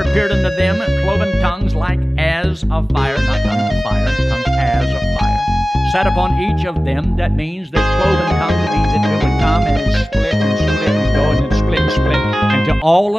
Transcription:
<<
  \new Staff \with { instrumentName = "Lead electric guitar" } { \time 7/4 \key aes \mixolydian \tempo 4 = 164 des''1 r2. | r4 aes'8 c''8 ees''8 f''8 ees''4 c''4 f''4 ees''4 | aes''1. r4 | c''4~ c''16. aes''32 ges''8 ees''8 aes''8 aes''8 ees''8 ges''8 f''4 ees''8 c''8 des''8 |
ees''4 c''8 ees''4. r1 | }
  \new Staff \with { instrumentName = "Clean electric guitar" } { \time 7/4 \key aes \mixolydian r1. r4 | r1. r4 | r1. r4 | aes'1.~ aes'4~ |
aes'1 c''4 bes'8 aes'8 c''4 | }
  \new Staff \with { instrumentName = "Grand piano" } { \time 7/4 \key aes \mixolydian r1. r4 | r1. r4 | r1. r4 | <aes ees' ges' c''>8. r16 <aes ees' ges' c''>8 <aes ees' ges' ees''>8 <aes ees' ges' c''>8 <aes ees' ges' c''>8. r16 <aes ees' ges' c''>8 <aes ees' ges' aes'>4.~ <aes ees' ges' aes'>16 r4 r16 |
r16 <aes ees' ges' c''>8. <aes ees' ges' ees''>8 <aes ees' ges' c''>8. <aes ees' ges' c''>16 <aes ees' ges' c''>8. <aes ees' ges' c''>8. r16 <aes ees' ges' c''>8 <aes ees' ges' c''>4.~ <aes ees' ges' c''>16 r8 | }
  \new Staff \with { instrumentName = "Fretless electric bass" } { \clef bass \time 7/4 \key aes \mixolydian des,8 r16 c,8 r16 f,8 r16 des,8. f,16 r16 aes,,8 r16 aes,,8. c,8. des,8 r16 ees,16 r16 | aes,,8. c,8 r16 aes,,8. aes,8. f,,16 r16 aes,,8. c,8 r16 c,8. c,8. f,,8 | aes,,8 r16 f,,8 r16 c,8 r16 aes,,8. c,16 r16 ees,8 r16 ees,8. f,,8. aes,,16 r4 | aes,,8. ees,8 r16 ees,16 r16 f,8 r16 aes,,8 aes,8. c,8 aes,,8. aes,,16 r16 aes,,8 r16 aes,,16 r16 |
aes,8. ees,8 r16 aes,8 aes,,8. c,16 r16 aes,,8. ees,16 r16 c,8. aes,16 r16 aes,8. aes,,16 r16 | }
>>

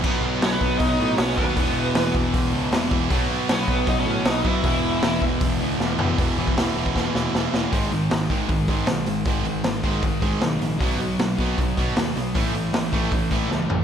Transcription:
<<
  \new Staff \with { instrumentName = "Lead electric guitar" } { \time 4/4 \key gis \phrygian \tempo 4 = 156 r4 <cis' cis''>16 <b b'>8. <dis' dis''>16 <dis' dis''>8. <cis' cis''>8 <b b'>8~ | <b b'>4. r2 r8 | r4 <cis' cis''>16 <b b'>8. <dis' dis''>16 <cis' cis''>8. <dis' dis''>8 <e' e''>8~ | <e' e''>4. r2 r8 |
r1 | r1 | r1 | r1 |
r1 | }
  \new Staff \with { instrumentName = "Distorted electric guitar" } { \clef bass \time 4/4 \key gis \phrygian <b, fis b>2~ <b, fis b>8 <b, fis b>8 <b, fis b>4 | <e, b, e>2~ <e, b, e>8 <e, b, e>8 <e, b, e>4 | <b, fis b>2~ <b, fis b>8 <b, fis b>8 <b, fis b>4 | <e, b, e>2~ <e, b, e>8 <e, b, e>8 <e, b, e>4 |
r1 | <gis, dis gis>4. <gis, dis gis>2~ <gis, dis gis>8 | <gis, dis gis>4. <gis, dis gis>2~ <gis, dis gis>8 | <b, fis b>4. <b, fis b>2~ <b, fis b>8 |
<a, e a>4. <a, e a>2~ <a, e a>8 | }
  \new Staff \with { instrumentName = "Distorted electric guitar" } { \clef bass \time 4/4 \key gis \phrygian <b, fis b>2.~ <b, fis b>8 <b, fis b>8 | <e, b, e>2.~ <e, b, e>8 <e, b, e>8 | <b, fis b>2.~ <b, fis b>8 <b, fis b>8 | <e, b, e>2.~ <e, b, e>8 <e, b, e>8 |
<e, b, e>8 <e, b, e>8 <e, b, e>8 <e, b, e>8 <e, b, e>8 <e, b, e>8 <e, b, e>8 <e, b, e>8 | <gis, dis gis>8 <gis, dis>8 <gis, dis>8 <gis, dis gis>8 <gis, dis>8 <gis, dis gis>8 <gis, dis>8 <gis, dis>8 | <gis, dis gis>8 <gis, dis>8 <gis, dis>8 <gis, dis gis>8 <gis, dis>8 <gis, dis gis>8 <gis, dis>8 <gis, dis>8 | <b, fis b>8 <b, fis>8 <b, fis>8 <b, fis b>8 <b, fis>8 <b, fis b>8 <b, fis>8 <b, fis>8 |
<a, e a>8 <a, e>8 <a, e>8 <a, e a>8 <a, e>8 <a, e a>8 <a, e>8 <a, e>8 | }
  \new Staff \with { instrumentName = "Distorted electric guitar" } { \clef bass \time 4/4 \key gis \phrygian <b, fis b>2.~ <b, fis b>8 <b, fis b>8 | <e, b, e>2.~ <e, b, e>8 <e, b, e>8 | <b, fis b>2.~ <b, fis b>8 <b, fis b>8 | <e, b, e>2.~ <e, b, e>8 <e, b, e>8 |
<e, b, e>8 <e, b, e>8 <e, b, e>8 <e, b, e>8 <e, b, e>8 <e, b, e>8 <e, b, e>8 <e, b, e>8 | <gis, dis gis>8 <gis, dis>8 <gis, dis>8 <gis, dis gis>8 <gis, dis>8 <gis, dis gis>8 <gis, dis>8 <gis, dis>8 | <gis, dis gis>8 <gis, dis>8 <gis, dis>8 <gis, dis gis>8 <gis, dis>8 <gis, dis gis>8 <gis, dis>8 <gis, dis>8 | <b, fis b>8 <b, fis>8 <b, fis>8 <b, fis b>8 <b, fis>8 <b, fis b>8 <b, fis>8 <b, fis>8 |
<a, e a>8 <a, e>8 <a, e>8 <a, e a>8 <a, e>8 <a, e a>8 <a, e>8 <a, e>8 | }
  \new Staff \with { instrumentName = "Picked electric bass" } { \clef bass \time 4/4 \key gis \phrygian b,,8 b,,8 b,,8 b,,8 b,,8 a,8 b,,8 dis,8 | e,,8 e,,8 e,,8 e,,8 e,,8 cis,8 e,,8 e,,8 | b,,8 b,,8 b,,8 b,,8 b,,8 a,8 b,,8 b,,8 | e,,8 e,,8 e,,8 e,,8 e,,8 cis,8 e,,8 e,,8 |
e,,8 e,,8 e,,8 e,,8 e,,8 e,,8 e,,8 e,,8 | gis,,8 gis,,8 gis,,8 gis,,8 gis,,4 b,,8 gis,,8 | gis,,8 gis,,8 gis,,8 gis,,8 gis,,4 b,,8 ais,,8 | b,,8 b,,8 b,,8 b,,8 b,,4 dis,8 b,,8 |
a,,8 a,,8 a,,8 a,,8 a,,4 cis,8 a,,8 | }
  \new DrumStaff \with { instrumentName = "Drums" } \drummode { \time 4/4 <cymc bd>4 <hho sn>8 bd8 <hho bd>4 <hho sn>8 bd8 | <hho bd>4 <hho sn>8 bd8 <hho bd>4 <hho sn>8 bd8 | <hho bd>4 <hho sn>8 bd8 <hho bd>4 <hho sn>8 bd8 | <hho bd>4 <hho sn>8 bd8 <hho bd>4 sn8 tomfh8 |
<hho bd>8. bd16 <hho sn>8. bd16 <bd sn>8 sn8 sn8 sn8 | <hho bd>8 hho8 <hho sn>8 <hho bd>8 <hho bd>8 <hho bd>8 <hho sn>8 hho8 | <hho bd>8 hho8 <hho sn>8 <hho bd>8 <hho bd>8 <hho bd>8 <hho sn>8 hho8 | <hho bd>8 hho8 <hho sn>8 <hho bd>8 <hho bd>8 <hho bd>8 <hho sn>8 hho8 |
<hho bd>8 hho8 <hho sn>8 <hho bd>8 <hho bd>8 <hho bd>8 sn8 tomfh8 | }
>>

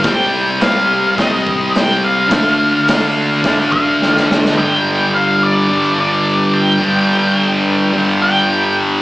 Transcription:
<<
  \new Staff \with { instrumentName = "Lead electric guitar" } { \time 4/4 \key c \dorian \tempo 4 = 106 g''4 f''4 ees''4 g''8 f''8~ | f''2~ f''8 f''4 r8 | g''4 f''8 d''4 d''4 g''8~ | g''2~ g''8 g''4 r8 | }
  \new Staff \with { instrumentName = "Distorted electric guitar" } { \clef bass \time 4/4 \key c \dorian <c g c'>2 <c g c'>2 | <d a d'>2 <d a d'>2 | <g, d g>2 <g, d g>2 | <g, d g>2 <g, d g>2 | }
  \new DrumStaff \with { instrumentName = "Drums" } \drummode { \time 4/4 <hho bd sn>4 <hho sn>4 <hho bd sn>8 bd8 <hho sn>4 | <hho bd sn>4 <hho sn>4 <hho bd sn>8 bd8 sn16 sn16 sn16 sn16 | r4 r4 r4 r4 | r4 r4 r4 r4 | }
>>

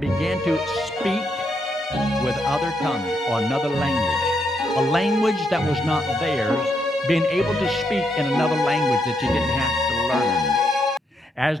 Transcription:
<<
  \new Staff \with { instrumentName = "Violin section" } { \time 4/4 \key fis \major \tempo 4 = 66 cis''8 dis''16 eis''16 fis''4 gis''4 fis''4 | ais''4 gis''4 fis''4 cis''4 | dis''16 fis''16 eis''16 fis''16 gis''4 ais''4 gis''4 | }
  \new Staff \with { instrumentName = "Violin section" } { \time 4/4 \key fis \major ais'4 cis''8 dis''8 cis''8 b'8 ais'4 | cis''8 b'8 ais'8 gis'8 ais'8 cis''4. | b'2 cis''4 b'8 cis''8 | }
  \new Staff \with { instrumentName = "Viola section" } { \time 4/4 \key fis \major r4 <cis' ais'>4 r4 <cis' ais'>4 | r4 <cis' gis'>4 r4 <cis' ais'>4 | r4 <b fis'>4 r4 <b fis'>4 | }
  \new Staff \with { instrumentName = "Cello section" } { \clef bass \time 4/4 \key fis \major fis,4 r4 cis,4 r4 | eis,4 r4 fis,4 r4 | gis,4 r4 dis,4 r4 | }
  \new Staff \with { instrumentName = "Double bass section" } { \clef bass \time 4/4 \key fis \major fis,,4 r4 cis,4 r4 | eis,,4 r4 fis,,4 r4 | gis,,4 r4 dis,4 r4 | }
>>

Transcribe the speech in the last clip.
began to speak with other tongues or another language a language that was not theirs, being able to speak in another language that you didn't have to learn, as